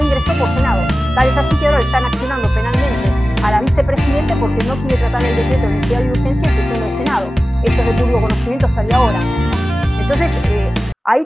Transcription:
Already playing: fingered electric bass D2, clean electric guitar F3 A#3 D4 A4, harmonica D5
0.13 tambourine
0.26 fingered electric bass F2, clean electric guitar A#2 D3 F3 A#3 D4 A4, closed hi-hat, tambourine
0.31 harmonica F5
0.43 snare, tambourine
0.57 fingered electric bass A#1, kick, closed hi-hat
0.88 fingered electric bass D2, harmonica E5, snare, closed hi-hat, tambourine
1.19 fingered electric bass C2, clean electric guitar A#3 E4 G4, closed hi-hat, tambourine
1.23 clean electric guitar C3 G3
1.36 tambourine
1.51 fingered electric bass C2, harmonica D5, kick, closed hi-hat, tambourine
1.82 closed hi-hat, tambourine
2.13 harmonica C5, snare, closed hi-hat, tambourine
2.44 fingered electric bass A#1, kick, closed hi-hat, tambourine
2.60 tambourine
2.73 fingered electric bass G1, clean electric guitar C3 G3 A#3, kick, closed hi-hat, tambourine
2.77 clean electric guitar E4 G4
2.91 snare, tambourine
3.04 fingered electric bass A#1, kick, closed hi-hat
3.22 tambourine
3.37 snare, closed hi-hat, tambourine
3.67 fingered electric bass F1, kick, closed hi-hat, tambourine
3.96 fingered electric bass G1, clean electric guitar G2 D3 F3 A#3 D4 G4, kick, closed hi-hat, tambourine
4.28 closed hi-hat, tambourine
4.60 snare, closed hi-hat, tambourine
4.89 fingered electric bass A#1, clean electric guitar F3 A#3 D4 G4, kick, closed hi-hat, tambourine
5.19 fingered electric bass D2, clean electric guitar G2 D3 F3 A#3, closed hi-hat, tambourine
5.23 clean electric guitar D4 G4
5.37 snare, tambourine
5.51 fingered electric bass G1, kick, closed hi-hat
5.82 fingered electric bass A#1, snare, closed hi-hat, tambourine
6.13 fingered electric bass A#1, closed hi-hat, tambourine
6.29 tambourine
6.43 fingered electric bass C2, clean electric guitar C3 F3 A#3 F4, kick, closed hi-hat, tambourine
6.48 clean electric guitar G4
6.75 closed hi-hat, tambourine
6.91 tambourine
7.06 snare, closed hi-hat, tambourine
7.37 fingered electric bass C2, kick, closed hi-hat, tambourine
7.53 tambourine
7.66 fingered electric bass A#1, clean electric guitar C3 F3 A#3, kick, closed hi-hat, tambourine
7.70 clean electric guitar F4 G4
7.83 fingered electric bass G1, tambourine
7.98 kick, closed hi-hat
8.14 fingered electric bass A#1, tambourine
8.30 fingered electric bass C2, snare, closed hi-hat, tambourine
8.60 fingered electric bass A1, kick, closed hi-hat, tambourine
8.75 tambourine
8.88 fingered electric bass A#1, clean electric guitar A#2 D3 F3 A#3, kick, closed hi-hat, tambourine
8.93 clean electric guitar D4 G4, harmonica D5
9.09 harmonica C5
9.21 harmonica A#4, closed hi-hat, tambourine
9.37 fingered electric bass D2
9.52 fingered electric bass F2, harmonica G4, snare, closed hi-hat, tambourine
9.70 harmonica F4
9.83 fingered electric bass A#1, harmonica G4, kick, closed hi-hat, tambourine
10.00 tambourine
10.13 fingered electric bass C2, clean electric guitar F3 A#3 D4 G4, closed hi-hat, tambourine
10.30 snare, tambourine
10.43 fingered electric bass A#1, clean electric guitar F3 A#3 D4 G4, kick, closed hi-hat
10.76 snare, closed hi-hat, tambourine

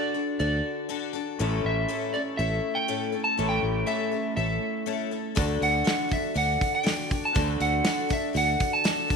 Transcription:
Already playing: twelve-string acoustic guitar D3 D4 F#4 A4, clean electric guitar D3 D4 F#4 A4, electric slide guitar D5
0.14 twelve-string acoustic guitar D4 F#4 A4
0.39 fingered electric bass D2, twelve-string acoustic guitar D3 D4 F#4 A4, electric slide guitar D5
0.89 twelve-string acoustic guitar D3 D4 F#4 A4
1.13 twelve-string acoustic guitar D4 F#4 A4
1.39 fingered electric bass A1, twelve-string acoustic guitar A2 A3 C#4 E4 A4
1.65 fingered electric bass A1, electric slide guitar E5
1.88 twelve-string acoustic guitar A2 A3 C#4 E4 A4
2.14 twelve-string acoustic guitar C#4 E4 A4, electric slide guitar D5
2.37 fingered electric bass A1, twelve-string acoustic guitar A3 C#4 E4 A4, electric slide guitar E5
2.75 electric slide guitar G5
2.88 twelve-string acoustic guitar A2 A3 C#4 E4 A4
3.12 twelve-string acoustic guitar C#4 E4 A4
3.24 electric slide guitar A5
3.37 fingered electric bass A1, twelve-string acoustic guitar A2 A3 C#4 E4 A4
3.49 electric slide guitar G5
3.63 fingered electric bass A1
3.86 twelve-string acoustic guitar A2 A3 C#4 E4 A4, electric slide guitar E5
4.12 twelve-string acoustic guitar C#4 E4 A4
4.37 fingered electric bass A1, twelve-string acoustic guitar A3 C#4 E4 A4, electric slide guitar E5
4.86 twelve-string acoustic guitar A2 A3 C#4 E4 A4
5.11 twelve-string acoustic guitar C#4 E4 A4
5.35 fingered electric bass D2, twelve-string acoustic guitar D3 D4 F#4 A4, kick, open hi-hat
5.61 fingered electric bass D2, electric slide guitar F#5, open hi-hat
5.84 twelve-string acoustic guitar D3 D4 F#4 A4, snare, open hi-hat
6.09 twelve-string acoustic guitar D4 F#4 A4, electric slide guitar E5, kick, open hi-hat
6.34 fingered electric bass D2, twelve-string acoustic guitar D3 D4 F#4 A4, electric slide guitar F#5, open hi-hat
6.61 kick, open hi-hat
6.75 electric slide guitar G5
6.83 twelve-string acoustic guitar D3 D4 F#4 A4, snare, open hi-hat
7.10 twelve-string acoustic guitar D4 F#4 A4, kick, open hi-hat
7.25 electric slide guitar A5
7.34 fingered electric bass D2, twelve-string acoustic guitar D3 D4 F#4 A4, kick, open hi-hat
7.60 fingered electric bass D2, electric slide guitar F#5, open hi-hat
7.84 twelve-string acoustic guitar D3 D4 F#4 A4, snare, open hi-hat
8.09 twelve-string acoustic guitar D4 F#4 A4, kick, open hi-hat
8.13 electric slide guitar E5
8.33 fingered electric bass D2, twelve-string acoustic guitar D3 D4 F#4 A4, open hi-hat
8.37 electric slide guitar F#5
8.60 kick, open hi-hat
8.73 electric slide guitar A5
8.84 twelve-string acoustic guitar D3 D4 F#4 A4, snare, open hi-hat
9.08 twelve-string acoustic guitar D4 F#4 A4, kick, open hi-hat

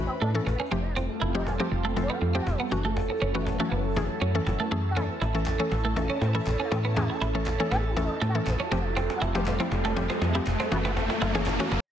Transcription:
Already playing: synth pluck E3 A3 C#4 F#4, analog synth pad C#4 E4 B4
0.22 fm bass A2, clean electric guitar A3, cajon slap
0.35 synth pluck E3 A3 C#4 A4
0.47 fm bass A1, muted clean electric guitar stroke, cajon bass, cajon slap
0.60 clean electric guitar C#4
0.71 fm bass F1, synth pluck F3 A3 C4 G4, analog synth pad G3 A3 C4 F4 A4, clean electric guitar C4
0.96 clean electric guitar C4, cajon bass, cajon slap
1.22 fm bass F1, clean electric guitar E4, cajon slap
1.35 synth pluck F3 A3 C4 G4, muted clean electric guitar stroke
1.47 cajon bass, cajon slap
1.60 synth pluck F3 A3 C4 G4, clean electric guitar C4
1.72 fm bass F1, muted clean electric guitar stroke
1.85 clean electric guitar A3
1.96 synth pluck F3 A3 C4 A4, cajon bass, cajon slap
2.10 clean electric guitar B3
2.22 fm bass F2, muted clean electric guitar stroke, cajon slap
2.35 synth pluck F3 A3 C4 G4, clean electric guitar C4
2.47 fm bass F1, cajon bass, cajon slap
2.60 clean electric guitar B3
2.71 fm bass F#1, synth pluck E3 A3 C#4 F#4, analog synth pad F#3 C#4 E4, muted clean electric guitar stroke
2.85 clean electric guitar A3
2.97 cajon bass, cajon slap
3.10 muted clean electric guitar stroke
3.22 fm bass F#1, clean electric guitar C#4, cajon slap
3.35 synth pluck E3 A3 C#4 F#4, clean electric guitar B3
3.47 muted clean electric guitar stroke, cajon bass, cajon slap
3.60 synth pluck E3 A3 C#4 F#4, clean electric guitar A3
3.72 fm bass F#1, clean electric guitar B3, cajon slap
3.96 synth pluck E3 A3 C#4 G#4, cajon bass, cajon slap
4.22 fm bass F#2, clean electric guitar C#4, cajon slap
4.35 synth pluck E3 A3 C#4 A4
4.47 fm bass F#1, muted clean electric guitar stroke, cajon bass, cajon slap
4.60 clean electric guitar A3
4.71 fm bass F#2, synth pluck E3 A3 C#4 G#4, clean electric guitar A3
4.96 synth pluck E3 A3 C#4 A4, analog synth pad C#4, clean electric guitar C#4, cajon bass, cajon slap, riser
5.22 fm bass A1, clean electric guitar E4, cajon slap
5.35 synth pluck E3 A3 C#4 A4, muted clean electric guitar stroke
5.46 cajon bass, cajon slap, clap
5.59 synth pluck E3 A3 C#4 A4, clean electric guitar C#4
5.72 fm bass A1, muted clean electric guitar stroke, cajon slap
5.85 clean electric guitar A3
5.96 synth pluck E3 A3 C#4 A4, cajon bass, cajon slap
6.10 clean electric guitar C#4
6.22 fm bass A2, muted clean electric guitar stroke, cajon slap
6.35 synth pluck E3 A3 C#4 A4, clean electric guitar E4
6.47 fm bass A1, cajon bass, cajon slap, clap
6.60 clean electric guitar C#4
6.72 fm bass A2, synth pluck E3 A3 C#4 A4, muted clean electric guitar stroke, cajon slap
6.85 clean electric guitar B3
6.96 synth pluck E3 A3 C#4 G#4, cajon bass, cajon slap
7.10 muted clean electric guitar stroke, cajon slap
7.22 fm bass A1, clean electric guitar E4, cajon slap
7.35 synth pluck E3 A3 C#4 A4, clean electric guitar C#4
7.46 muted clean electric guitar stroke, cajon bass, cajon slap, clap
7.60 synth pluck E3 A3 C#4 A4, clean electric guitar C#4, cajon slap
7.72 fm bass A1, clean electric guitar B3, cajon slap
7.85 cajon slap
7.97 synth pluck E3 A3 C#4 A4, cajon bass, cajon slap
8.10 cajon slap
8.22 fm bass A2, clean electric guitar A3, cajon slap
8.35 synth pluck E3 A3 C#4 A4, cajon slap
8.47 fm bass A1, muted clean electric guitar stroke, cajon bass, cajon slap, clap
8.60 clean electric guitar C#4, cajon slap
8.71 fm bass F1, synth pluck F3 A3 C4 G4, analog synth pad G3 A3 C4 F4, clean electric guitar C4, cajon slap
8.85 cajon slap
8.97 clean electric guitar C4, cajon bass, cajon slap
9.10 cajon slap
9.22 fm bass F1, clean electric guitar E4, cajon slap
9.35 synth pluck F3 A3 C4 G4, muted clean electric guitar stroke, cajon slap
9.46 cajon bass, cajon slap, clap
9.60 synth pluck F3 A3 C4 E4, clean electric guitar C4, cajon slap
9.72 fm bass F1, muted clean electric guitar stroke, cajon slap
9.85 clean electric guitar A3, cajon slap
9.96 synth pluck F3 A3 C4 G4, cajon bass, cajon slap
10.10 clean electric guitar C4, cajon slap
10.22 fm bass F2, muted clean electric guitar stroke, cajon slap
10.35 synth pluck F3 A3 C4 G4, clean electric guitar E4, cajon slap
10.47 fm bass F1, cajon bass, cajon slap, clap
10.60 clean electric guitar C4, cajon slap
10.72 fm bass F#1, synth pluck E3 A3 C#4 F#4, analog synth pad F#3 C#4 E4, muted clean electric guitar stroke, cajon slap
10.85 clean electric guitar B3, cajon slap
10.97 cajon bass, cajon slap
11.10 muted clean electric guitar stroke, cajon slap
11.22 fm bass F#1, clean electric guitar E4, cajon slap
11.35 synth pluck E3 A3 C#4 G#4, clean electric guitar C#4, cajon slap
11.46 muted clean electric guitar stroke, cajon bass, cajon slap, clap
11.60 synth pluck E3 A3 C#4 F#4, clean electric guitar C#4, cajon slap
11.72 fm bass F#1, clean electric guitar B3, cajon slap

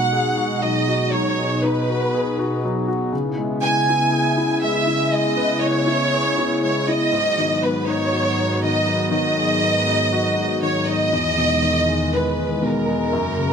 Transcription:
Already playing: grand piano B2 F#3 D#4 F#4, analog synth pad B2 G#3 D#4, violin section F#5
0.12 grand piano G#4
0.38 grand piano F#4
0.61 grand piano F#3, violin section D#5
0.88 grand piano F#4
1.11 grand piano F#3, analog synth pad B3, violin section C#5
1.39 grand piano G#4
1.62 grand piano D#4, violin section B4
1.90 grand piano F#4
2.15 grand piano G#4
2.39 grand piano F#4
2.65 grand piano F#3
2.88 grand piano F#4
3.13 grand piano C#3, analog synth pad C#3 B3 E4
3.38 grand piano G#3
3.63 grand piano B3, violin section G#5
3.90 grand piano E4
4.13 grand piano G#4
4.38 grand piano E4
4.63 grand piano G#3, violin section E5
4.87 grand piano E4
5.12 grand piano G#3, analog synth pad B3, violin section D#5
5.37 grand piano B4
5.61 grand piano B3, violin section C#5
5.87 grand piano E4
6.14 grand piano G#4
6.38 grand piano E4
6.63 grand piano G#3, violin section C#5
6.88 grand piano E4, violin section D#5
7.12 grand piano G#2, analog synth pad G#2 F#3 B3
7.37 grand piano D#3
7.63 grand piano B3, violin section B4
7.87 grand piano D#4, violin section C#5
8.13 grand piano F#4
8.38 grand piano D#4
8.63 grand piano D#3, violin section D#5
8.86 grand piano D#4
9.11 grand piano D#3, violin section D#5
9.37 grand piano G#4
9.62 grand piano B3
9.87 grand piano D#4
10.12 grand piano F#4
10.37 grand piano D#4
10.62 grand piano D#3, violin section C#5
10.88 grand piano D#4, violin section D#5
11.13 grand piano E2, analog synth pad E2 D#3 G#3
11.38 grand piano B2
11.62 grand piano D#3
11.89 grand piano G#3
12.14 grand piano B3, violin section B4
12.39 grand piano G#3
12.62 grand piano B2, violin section A#4
12.89 grand piano G#3
13.13 grand piano F#2, analog synth pad F#2 C#3 A#3
13.37 grand piano C#3

